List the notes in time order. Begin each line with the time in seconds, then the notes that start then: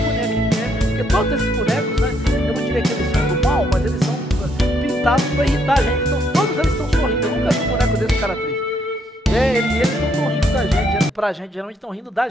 Already playing: A1 A2 E3 A3 C#4 E4 A4 E5
0.22 A3 C#4 E4 G#4, closed hi-hat
0.29 A4
0.37 A1
0.52 C#5, snare, closed hi-hat
0.66 A1
0.81 A2, kick, closed hi-hat
1.10 A1 B4, kick, closed hi-hat
1.39 A1 B4, closed hi-hat
1.54 closed hi-hat
1.67 A2 A4, snare, closed hi-hat
1.98 A1, kick, open hi-hat
2.12 C#2
2.26 D2 D3 B3 D4 F#4 A4 D5, kick, closed hi-hat
2.55 B3 D4 F#4 A4, closed hi-hat
2.70 D2 C#5
2.85 C#5, snare, closed hi-hat, tambourine
2.99 D2
3.14 D3 B4, kick, closed hi-hat
3.29 closed hi-hat
3.43 D2, kick, closed hi-hat
3.72 D2, kick, closed hi-hat
3.87 closed hi-hat
4.02 D3, snare, closed hi-hat, tambourine
4.30 D2, kick, open hi-hat
4.45 C#2
4.59 D2 D3 B3 D4 F#4 B4 D5, kick, closed hi-hat
4.88 B3 D4 F#4 B4, closed hi-hat
5.04 D2
5.18 C#5, snare, closed hi-hat, tambourine
5.33 D2
5.47 D3, kick, closed hi-hat
5.76 D2 B4, kick, closed hi-hat
6.06 D2, closed hi-hat
6.21 closed hi-hat
6.34 D3 A4, snare, closed hi-hat, tambourine
6.64 D2, kick, open hi-hat
6.78 G1
6.92 A1 A2 A3 B3 E4 A4 B4, kick, closed hi-hat
7.22 B3 E4 A4 D5, closed hi-hat
7.37 A1
7.51 E5, snare, closed hi-hat, tambourine
7.66 A1
7.80 A2 E5, kick, closed hi-hat
7.95 closed hi-hat
8.09 A4, kick, crash
9.26 D2 D3 F3 A3 D4 E4 F4 A4 E5, kick, crash
9.55 F5, closed hi-hat
9.70 D2, closed hi-hat
9.84 D5, snare, closed hi-hat, tambourine
9.99 D2
10.14 D3, closed hi-hat
10.43 D2 D5, kick, closed hi-hat
10.57 closed hi-hat
10.72 D2 G5, kick, closed hi-hat
11.01 D3, snare, closed hi-hat, tambourine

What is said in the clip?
boneco em pé. Porque todos esses bonecos, né, eu não diria que eles são do mal, mas eles são ah, pintados para irritar a gente. Eles tão, todos eles estão sorrindo. Eu nunca vi um boneco desse cara triste. É, eles, eles não estão rindo da gente, para a gente, geralmente estão rindo da